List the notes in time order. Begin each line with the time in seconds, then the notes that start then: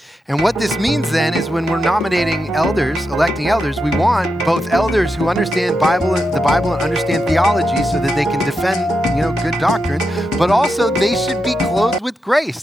0.39 A#1, high bongo, high timbale, claves
0.55 G#3 G#4 A#4, high bongo
0.71 high bongo, high timbale, claves
0.87 A#2 G#3 G#4 A#4, high bongo
1.04 high bongo, high timbale
1.19 F3 F4 F5, high bongo
1.35 D#2 G#3 G#4 A#4, high bongo, low bongo, high timbale, low timbale, claves
1.67 F#3 F#4 F#5, high bongo, high timbale
1.83 A#3 A#4 C#5, high bongo, high timbale, claves
2.01 high bongo
2.16 G#1 C4 C5 E5, high bongo, high timbale
2.32 high bongo, high timbale, claves
2.48 F#3 F#4 F#5, high bongo
2.63 C#2 C4 C5 E5, high bongo, low bongo, high timbale, low timbale
2.80 F3 F4 F5
2.95 high bongo, high timbale, claves
3.12 G#3 G#4 C5, high bongo
3.27 high bongo, high timbale, claves
3.44 C#2 G#3 G#4 C5, high bongo
3.60 high bongo, high timbale
3.77 F3 F4 F5, high bongo
3.92 F2 G#3 G#4 C5, high bongo, low bongo, high timbale, low timbale, claves
4.24 F3 F4 F5, high bongo, high timbale
4.40 A3 A4 C5, high bongo, high timbale, claves
4.56 high bongo
4.72 C2 A3 A4 C5, high bongo, high timbale
4.88 high bongo, high timbale, claves
5.04 F3 F4 F5, high bongo
5.20 A#1 A3 A4 C5, high bongo, low bongo
5.36 F3 F4 F5, low timbale
5.52 A#4, high bongo, high conga, high timbale, claves, maracas
5.68 G#3 G#4 A#4 C5, high bongo, high conga, maracas
5.83 C#5, high bongo, high conga, high timbale, claves, maracas
6.00 F2 F3 F4 D#5 F5, high bongo, high conga, maracas
6.16 high bongo, high conga, high timbale, maracas
6.32 G#3 G#4 A#4 F5, high bongo, high conga, maracas
6.48 A#1 C#5, high bongo, low bongo, high conga, high timbale, low timbale, claves, maracas
6.63 F3 F4 F5, high conga, maracas
6.80 F3 F4 A#4 F5, high bongo, high conga, high timbale, maracas
6.96 C#5, high bongo, high conga, high timbale, claves, maracas
7.11 F3 F4 F5, high bongo, high conga, maracas
7.28 F2 D#5, high bongo, high conga, high timbale, maracas
7.44 G#3 G#4 A#4 F5, high bongo, high conga, high timbale, claves, maracas
7.60 G#3 G#4 A#4, high bongo, high conga, maracas
7.76 A#1, high bongo, low bongo, high conga, high timbale, low timbale, maracas
7.92 F3 F4 F5, high conga, maracas
8.08 G#5, high bongo, high conga, high timbale, claves, maracas
8.24 G#3 G#4 A#4, high bongo, high conga, maracas
8.40 high bongo, high conga, high timbale, claves, maracas
8.56 F2 F3 F4 F5 F#5, high bongo, high conga, maracas
8.72 F5, high bongo, high conga, high timbale, maracas
8.89 G#3 G#4 A#4, high bongo, high conga, maracas
9.04 A#1, high bongo, low bongo, high conga, high timbale, claves, maracas
9.21 F3 F4 F5, high conga, maracas
9.37 F3 F4 F5, high bongo, high conga, high timbale, maracas
9.53 high bongo, high conga, high timbale, claves, maracas
9.68 F3 F4 F5, high bongo, high conga, maracas
9.84 F2, high bongo, high conga, high timbale, maracas
10.00 G#3 G#4 A#4, high bongo, high conga, high timbale, claves, maracas
10.16 G#3 G#4 A#4, high bongo, high conga, maracas
10.32 D#2, high bongo, low bongo, high conga, high timbale, low timbale, maracas
10.48 F#3 F#4 F#5, high conga, maracas
10.64 A#4, high bongo, high conga, high timbale, claves, maracas
10.79 A#3 C#4 A#4 C5, high bongo, high conga, maracas
10.95 high bongo, high conga, high timbale, claves, maracas
11.12 A#1 F#3 F#4 C#5 F#5, high bongo, high conga, maracas
11.28 high bongo, high conga, high timbale, maracas
11.44 A#3 A#4 C#5 D#5, high bongo, high conga, maracas
11.60 D#2 F5, high bongo, low bongo, high conga, high timbale, low timbale, claves, maracas
11.76 F#3 F#4 F#5, high conga, maracas
11.85 C5
11.93 F#3 F#4 C#5 F#5, high bongo, high conga, high timbale, maracas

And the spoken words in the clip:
And what this means then is when we're nominating elders, electing elders, we want both elders who understand Bible, the Bible and understand theology so that they can defend, you know, good doctrine, but also they should be clothed with grace.